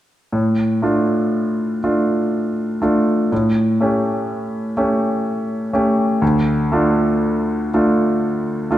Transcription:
grand piano
0.33 A2
0.82 A3 D4 F4
1.84 A3 D4 F4
2.82 A3 D4 F4
3.32 A2
3.80 A3 C#4 G4
4.77 A3 C#4 G4
5.73 A3 C#4 G4
6.22 D2
6.72 A3 D4 F4
7.74 A3 D4 F4
8.71 A3 D4 F4

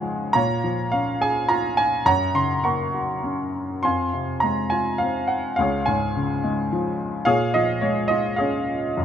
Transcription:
upright piano
Already playing: C#2 G#2 C#3 F3 G#3 G#4 C#5 F5 F#5 G#5
0.33 A#2 C#5 F5 A#5
0.64 F3
0.92 C#4 F5
1.21 G#4 G#5
1.49 F4 A#5
1.77 G#5
2.06 F#2 C#5 F#5 A#5
2.35 C#3 C6
2.64 A#3 F#5 A#5 C#6
2.94 F#4
3.23 C#4
3.83 F2 F5 G#5 C6
4.13 C3
4.40 G#3 A#5
4.70 F4 G#5
4.98 C4 F5
5.28 F#5
5.56 C#2 F5
5.60 G#4 C#5
5.86 G#2 C#5 F5 G#5
6.16 C#3
6.44 G#3
6.72 F3
7.25 A#2 G#4 C#5 F5
7.54 F3 D#5
7.81 G#3 C#5
8.08 F4 D#5
8.36 C#4 G#4 C#5 F5
8.97 F#2

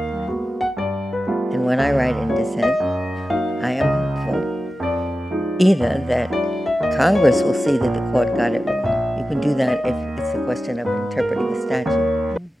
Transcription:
grand piano
Already playing: D#2 D#3 F5
0.27 G#3 A#3 B3 F#4
0.61 F#5
0.77 G2 D5
1.13 B4
1.27 G3 A3 B3 F4
1.78 D2
2.29 G3 A3 B3 F4 C#5
2.63 D#5
2.80 F#2
3.30 F#3 A#3 D#4 F5
3.80 C#2 C#3 D#5
4.30 F#3 A#3 D#4 A#4
4.80 F2 D5
5.31 F3 G#3 D#4
5.80 E2
6.30 F#3 G#3 D4 E4 D5
6.66 E5
6.80 D#2 D#5
7.15 C#5
7.31 F#3 G#3 C#4 D#4 F4
7.66 A#4
7.81 A#1 A#2
8.16 C#5
8.32 F#3 G#3 C#4 D#4 F4
8.67 D#5
8.84 A#1 E5
9.35 G#3 A#3 C#4
9.68 D#5
9.84 D#2
10.18 C#5
10.34 G3 C#4 D#4
10.85 G#2 B4
11.20 A#4
11.35 G#3 A#3 B3 F#4
11.70 A#4
11.86 D#2 D#3 C#5

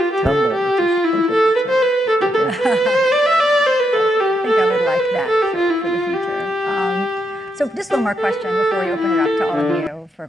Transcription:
viola
0.00 F4
0.13 G4
0.26 A4
0.53 G4
0.78 F4
1.04 E4
1.31 A4
1.56 B4
1.69 C5
1.82 B4
2.08 A4
2.21 G4
2.34 A4
2.59 B4
2.86 C5
3.12 D5
3.26 E5
3.39 D5
3.66 C5
3.80 B4
3.93 A4
4.20 G4
4.47 A4
4.73 B4
4.86 C5
5.00 B4
5.28 A4
5.42 G4
5.55 F4
5.70 E4
5.84 F4
6.13 G4
7.90 G4
8.18 A4
8.31 B4
8.44 A4
8.71 G4
8.85 F4
8.98 E4
9.25 A4
9.54 D3
9.69 F4
9.83 E4

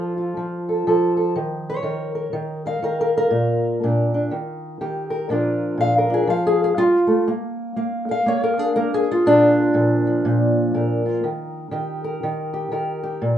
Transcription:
steel-string acoustic guitar
Already playing: F3 F4 A4
0.18 F4
0.37 F3
0.69 A4
0.87 F3 A4
1.17 A4
1.36 D#3
1.70 C#5
1.83 D#3 A#4
2.15 A#4
2.33 D#3
2.66 A#4 F5
2.83 D#3 A#4
3.01 A#4
3.17 A#4
3.31 A#2
3.83 A#2 D4
4.14 D4
4.31 D#3
4.81 D#3 G4
5.10 A#4
5.29 A#2 F3 D4 F4 A#4
5.78 A#2 F5
5.98 A#4
6.10 D4
6.14 G#4
6.27 F3 F5
6.47 G#4
6.64 G#4
6.77 G3 F4
7.07 A3
7.28 A#3
7.76 A#3 F5
8.09 A#4 F5
8.26 A#3 C#5
8.44 A#4
8.58 D4 G#4
8.76 A#3 A#4
8.94 G#4
9.11 F4
9.26 A#2 D4
9.74 A#2 F3
10.07 F3
10.25 A#2
10.74 A#2 A#4
11.06 F4
11.24 D#3
11.71 D#3 G4
12.04 A#4
12.23 D#3
12.54 G4
12.72 D#3 A#4
13.03 G4
13.22 A#2

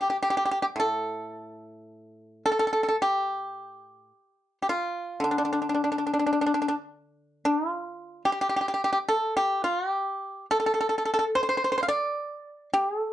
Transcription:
pipa
Already playing: D3
0.01 G4
0.10 G4
0.23 G4
0.30 G4
0.37 G4
0.45 G4
0.51 G4
0.62 G4
0.76 A2 A4
2.46 A4
2.52 A4
2.59 A4
2.67 A4
2.73 A4
2.83 A4
2.89 A4
3.02 G4
4.62 G4
4.69 F4
5.20 D3 D4
5.31 D4
5.38 D4
5.45 D4
5.53 D4
5.62 D4
5.69 D4
5.75 D4
5.84 D4
5.92 D4
5.98 D4
6.07 D4
6.14 D4
6.19 D4
6.26 D4
6.33 D4
6.41 D4
6.46 D4
6.54 D4
6.62 D4
6.68 D4
7.45 D4
7.69 F4
8.25 G4
8.32 G4
8.41 G4
8.49 G4
8.56 G4
8.61 G4
8.68 G4
8.74 G4
8.84 G4
8.93 G4
9.09 A4
9.37 G4
9.64 F4
9.88 G4
10.51 A4
10.60 A4
10.66 A4
10.74 A4
10.81 A4
10.89 A4
10.98 A4
11.05 A4
11.14 A4
11.19 A4
11.35 C5
11.43 C5
11.49 C5
11.57 C5
11.64 C5
11.72 C5
11.78 C5
11.83 F5
11.88 D5
12.74 G4
12.99 A4

